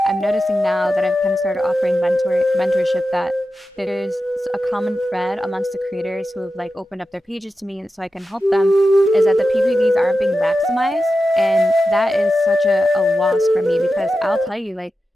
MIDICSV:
0, 0, Header, 1, 2, 480
1, 0, Start_track
1, 0, Tempo, 1287554
1, 325, Tempo, 1415094
1, 805, Time_signature, 4, 2, 24, 8
1, 805, Tempo, 1488834
1, 2245, Tempo, 1671309
1, 2725, Tempo, 1310044
1, 3205, Tempo, 1197605
1, 4645, Tempo, 1140684
1, 5139, End_track
2, 0, Start_track
2, 0, Title_t, "Alto flute"
2, 0, Program_c, 0, 73
2, 0, Note_on_c, 0, 79, 73
2, 78, Note_off_c, 0, 79, 0
2, 81, Note_on_c, 0, 75, 65
2, 321, Note_on_c, 0, 74, 63
2, 327, Note_off_c, 0, 75, 0
2, 556, Note_off_c, 0, 74, 0
2, 558, Note_on_c, 0, 72, 58
2, 800, Note_off_c, 0, 72, 0
2, 807, Note_on_c, 0, 72, 64
2, 1170, Note_off_c, 0, 72, 0
2, 1282, Note_on_c, 0, 71, 44
2, 2232, Note_off_c, 0, 71, 0
2, 2723, Note_on_c, 0, 67, 71
2, 2961, Note_on_c, 0, 69, 66
2, 2967, Note_off_c, 0, 67, 0
2, 3079, Note_on_c, 0, 72, 67
2, 3084, Note_off_c, 0, 69, 0
2, 3198, Note_on_c, 0, 71, 63
2, 3204, Note_off_c, 0, 72, 0
2, 3327, Note_on_c, 0, 72, 61
2, 3333, Note_off_c, 0, 71, 0
2, 3446, Note_on_c, 0, 74, 63
2, 3452, Note_off_c, 0, 72, 0
2, 3569, Note_on_c, 0, 78, 60
2, 3575, Note_off_c, 0, 74, 0
2, 3681, Note_off_c, 0, 78, 0
2, 3683, Note_on_c, 0, 76, 76
2, 4161, Note_on_c, 0, 74, 70
2, 4167, Note_off_c, 0, 76, 0
2, 4644, Note_on_c, 0, 69, 71
2, 4650, Note_off_c, 0, 74, 0
2, 4784, Note_on_c, 0, 71, 65
2, 4790, Note_off_c, 0, 69, 0
2, 4848, Note_on_c, 0, 72, 56
2, 4854, Note_off_c, 0, 71, 0
2, 4895, Note_on_c, 0, 74, 57
2, 4902, Note_off_c, 0, 72, 0
2, 4930, Note_on_c, 0, 76, 56
2, 4936, Note_off_c, 0, 74, 0
2, 4966, Note_on_c, 0, 78, 58
2, 4972, Note_off_c, 0, 76, 0
2, 4999, Note_on_c, 0, 76, 55
2, 5005, Note_off_c, 0, 78, 0
2, 5033, Note_on_c, 0, 74, 57
2, 5039, Note_off_c, 0, 76, 0
2, 5078, Note_on_c, 0, 72, 55
2, 5085, Note_off_c, 0, 74, 0
2, 5126, Note_off_c, 0, 72, 0
2, 5139, End_track
0, 0, End_of_file